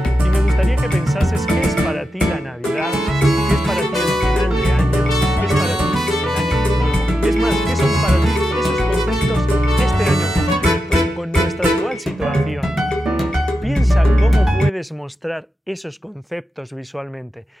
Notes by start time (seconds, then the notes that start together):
Already playing: F#3 F#4 A4
0.05 B1, high bongo, low bongo, high conga, claves, maracas
0.19 D3 D4 D5, high bongo, high conga, maracas
0.33 D3 D4 D5, high bongo, high conga, maracas
0.48 F#3 F#4 A4, high bongo, high conga, claves, maracas
0.63 high bongo, high conga, maracas
0.77 B2 D3 D4 D5, maracas
0.91 high bongo, high conga, low conga, claves, maracas
1.06 F#3 F#4 A4, high bongo, high conga, low conga, maracas
1.20 E2 F#3 F#4 A4, high bongo, low bongo, high conga, maracas
1.35 A3 A4 B4, high bongo, high conga, maracas
1.48 E2 D4 E4 A4, high bongo, high conga, claves, maracas
1.62 E2 D4 E4 A4, high bongo, high conga, claves, maracas
1.77 E2 D4 E4 A4, high bongo, high conga, claves, maracas
2.21 E2 D4 E4 A4, high bongo, high conga, claves, maracas
2.64 E3 E4 E5, cowbell, high conga, maracas
2.78 C#4 E4 A4, high conga, claves
2.92 G#3 G#4 G#5, cowbell, high conga, maracas
3.07 C#2 E5, high conga, maracas
3.21 E3 E4 G#4 C#5 E5, cowbell, high conga, low conga, claves, maracas
3.36 G#3 G#4 G#5
3.49 D2 E3 E4 E5, cowbell, high conga, maracas
3.64 A3 A4 B4 A5, cowbell, high conga, maracas
3.78 F#4 A4, cowbell, high conga, claves, maracas
3.93 D4 F#4 B4 D5 D6, high conga
4.07 cowbell, high conga, maracas
4.21 A1 F#3 F#4 F#5, cowbell, high conga, claves, maracas
4.36 F#4 B4, cowbell, high conga, maracas
4.50 A3 F#4 A4 A5, high conga
4.63 B1, cowbell, high conga, claves, maracas
4.78 D4 D5 D6, cowbell, high conga, maracas
4.93 D3 D4 D5, cowbell, high conga, maracas
5.06 D4 F#4 A4, high conga, claves
5.21 F#3 F#4 F#5, cowbell, high conga, maracas
5.36 F#2 E5, high conga, maracas
5.40 F#5
5.45 E5
5.49 D3 D4 F#4 A4 C#5 D5, cowbell, high conga, low conga, claves, maracas
5.64 F#3 F#4 F#5, high conga, maracas
5.79 E2 D3 D4 D5, cowbell, high conga, maracas
5.93 B3 B4 B5, cowbell, high conga, maracas
6.07 D4 A4, cowbell, high conga, claves, maracas
6.23 D4 B4 D5 D6, high conga
6.36 cowbell, high conga, maracas
6.50 B1 A3 A4 A5, cowbell, high conga, claves, maracas
6.65 D4 B4, cowbell, high conga, maracas
6.80 B3 D4 A4 B4 B5, high conga
6.94 A1, cowbell, high conga, claves, maracas
7.08 E4 E5 E6, cowbell, high conga, maracas
7.23 E3 E4 E5, cowbell, high conga, maracas
7.36 C#4 E4 A4, high conga, claves
7.51 G#3 G#4 G#5, cowbell, high conga, maracas
7.65 E2 E5, high conga, maracas
7.79 E3 E4 G#4 C#5 E5, cowbell, high conga, low conga, claves, maracas
7.94 G#3 G#4 G#5, high conga, low conga
8.08 D2 E3 E4 E5, cowbell, high conga, maracas
8.22 A3 A4 B4 A5, cowbell, high conga, maracas
8.36 F#4 A4, cowbell, high conga, claves, maracas
8.51 D4 F#4 B4 D5 D6, high conga
8.65 cowbell, high conga, maracas
8.78 A1 F#3 F#4 F#5, cowbell, high conga, claves, maracas
8.93 F#4 B4, cowbell, high conga, maracas
9.07 A3 F#4 A4 A5, high conga
9.21 B1, cowbell, high conga, claves, maracas
9.35 D4 D5 D6, cowbell, high conga, maracas
9.49 D3 D4 D5, cowbell, high conga, maracas
9.63 D4 F#4 A4, high conga, claves
9.77 F#3 F#4 F#5, cowbell, high conga, maracas
9.92 F#2 A4 E5, high conga, maracas
10.06 D3 D4 D5, cowbell, high conga, low conga, claves, maracas
10.22 F#3 F#4 F#5, high conga
10.35 E2 D3 D4 D5, cowbell, high conga, maracas
10.48 B3 B4 C#5 B5, cowbell, high conga, maracas
10.63 E2 E4 A4 B4, cowbell, high conga, claves, maracas
10.91 E2 E4 A4 B4, cowbell, high conga, claves, maracas
11.34 E2 E4 A4 B4, cowbell, high conga, claves, maracas
11.63 E2 E4 A4 B4, cowbell, high conga, claves, maracas
11.78 cowbell, high conga
11.91 high conga, claves
12.06 cowbell, high conga
12.20 E2 C#3 G#3 B3 C#5, high conga
12.34 cowbell, high conga, low conga, claves
12.50 high conga
12.63 D2 E5, cowbell, high conga
12.77 F#5, cowbell, high conga
12.91 cowbell, high conga, claves
13.05 E3 F#3 B3 D5, high conga
13.19 cowbell, high conga
13.33 D2 F#5, cowbell, high conga, claves
13.48 cowbell, high conga
13.62 C#2, high conga
13.75 B1, cowbell, high conga, claves
13.90 D5, cowbell, high conga
14.04 D3 A3 C#4, cowbell, high conga
14.18 high conga, claves
14.33 F#5, cowbell, high conga
14.47 F#2 G#5, high conga
14.60 cowbell, high conga, low conga, claves